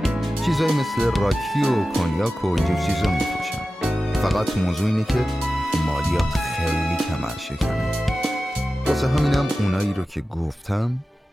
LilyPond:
<<
  \new Staff \with { instrumentName = "Flute" } { \time 4/4 \key a \major \tempo 4 = 95 r8 b''4. a''4. r8 | f''8. fis''4 r2 r16 | r8 b''4. gis''4. r8 | e''8. fis''4 r2 r16 | }
  \new Staff \with { instrumentName = "Violin section" } { \time 4/4 \key a \major <gis gis''>2. <b' b''>4 | <cis'' cis'''>2 <dis'' dis'''>2 | <e'' e'''>1 | <c'' c'''>2 <d'' d'''>2 | }
  \new Staff \with { instrumentName = "Grand piano" } { \time 4/4 \key a \major <gis b cis' e'>2 r8 <gis b cis' e'>4. | <f fis a cis'>2 <a bis dis' fis'>8 <a bis dis' fis'>4. | <b cis' e' g' gis'>2 r8 <b cis' e' gis'>4. | <a c' e' g'>2 <a c' e' fis'>8 <a c' e' f' fis'>4. | }
  \new Staff \with { instrumentName = "Fingered electric bass" } { \clef bass \time 4/4 \key a \major a,,4 r8 b,,8 r2 | dis,4 r4 gis,,4 r4 | cis,4 r8 d,8 r2 | a,,4 r8 c,8 d,4 r4 | }
  \new DrumStaff \with { instrumentName = "Drums" } \drummode { \time 4/4 <hh bd>16 sn16 hh8 <hh sn>8 hh16 bd16 <hh bd>8 hh8 <hh sn>8 hh8 | <hh bd>8 hh16 bd16 <hh sn>8 hh8 hh8 <hh bd>16 bd16 <hh sn>8 hh8 | <hh bd>16 sn16 hh8 <hh sn>8 hh16 bd16 <hh bd>8 hh8 <hh sn>8 hh8 | <hh bd>8 hh16 bd16 <hh sn>8 hh8 hh8 <hh bd>16 bd16 <hh sn>8 hh8 | }
>>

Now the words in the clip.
چیزایی مثل راکی و کنیاک و اینجور چیزا میفروشن فقط موضوع اینه که مالیات خیلی کمر شکنه واسه همینم اونایی رو که گفتم